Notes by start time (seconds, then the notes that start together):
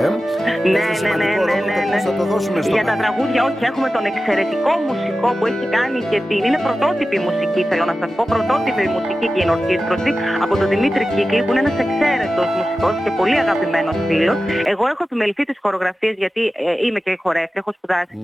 Already playing: D3 A3 E4 A4
0.01 D5
0.19 A3 E4 A4 D5
0.38 A2 E3 B3 E4 A4 E5
0.57 C#5
0.75 E3 B3 E4 A4 B4
0.94 A2 E3 B3 E4 A4 B4
1.32 B3 E4 A4
1.50 G2 D3 G3 B3 D4 G4 D5
1.71 G5
1.87 G3 B3 D4 G4 F#5
2.05 G2 D3 G3 B3 D4 G4 E5
2.26 D5
2.43 G3 B3 D4 G4 D5
2.62 A2 E3 A3 C#4 E4 E5
2.84 G5
3.00 E3 A3 C#4 E4 F#5
3.19 A2 E3 A3 C#4 E4 E5
3.55 A3 C#4 E4
3.74 D3 A3 D4 E4 E5
3.95 G5
4.13 D3 A3 D4 E4 F#5
4.31 D3 A3 D4 E4 E5
4.52 D5
4.70 A3 D4 E4 D5
4.88 E2 B2 E3 G3 B3 E4 E5
5.10 C#5
5.26 E3 G3 B3 E4 B4
5.45 E2 B2 E3 G3 B3 E4 B4
5.62 C#5
5.67 B4
5.81 E3 G3 B3 E4 A4 B4
6.00 A2 E3 A3 C#4 F#4 E5
6.39 E3 A3 C#4 F#4 F#5
6.58 A2 E3 A3 C#4 F#4 E5
6.78 D5
6.96 A3 C#4 F#4 C#5
7.14 D3 E3 A3 D4 F#4 D5
7.52 E3 A3 D4 F#4
7.71 D3 E3 A3 D4 F#4
8.09 A3 D4 F#4
8.28 D3 A3 D4 E4 E5, bodhran
8.48 G5, bodhran
8.66 D3 A3 D4 E4 F#5, bodhran
8.83 D3 A3 D4 E4 E5, bodhran
9.05 D5, bodhran
9.22 A3 D4 E4 D5, bodhran
9.40 A2 E3 A3 B3 E4 E5, bodhran
9.61 C#5, bodhran
9.79 E3 A3 B3 E4 B4, bodhran
9.98 A2 E3 A3 B3 E4 B4, bodhran
10.17 bodhran
10.35 A3 B3 E4, bodhran
10.54 G2 D3 G3 B3 D4 G4 D5, bodhran
10.74 G5, bodhran
10.91 G3 B3 D4 F#5, bodhran
10.95 G4
11.09 G2 D3 G3 B3 D4 G4 E5, bodhran
11.30 D5, bodhran
11.48 G3 B3 D4 G4 D5, bodhran
11.65 A2 E3 A3 C#4 E4 E5, bodhran
11.86 G5, bodhran
12.04 E3 A3 C#4 E4 F#5, bodhran
12.23 A2 E3 A3 C#4 E4 E5, bodhran
12.43 bodhran
12.60 A3 C#4 E4, bodhran
12.78 D3 A3 D4 E4 E5, bodhran
12.99 G5, bodhran
13.16 D3 A3 D4 E4 F#5
13.35 D3 A3 D4 E4 E5, bodhran
13.55 D5, bodhran
13.73 A3 D4 E4 D5, bodhran
13.87 F#5
13.92 E2 B2 E3 G3 B3 E4 E5, bodhran
14.12 C#5, bodhran
14.30 E3 G3 B3 E4 B4, bodhran
14.48 E2 B2 E3 G3 B3 E4 B4, bodhran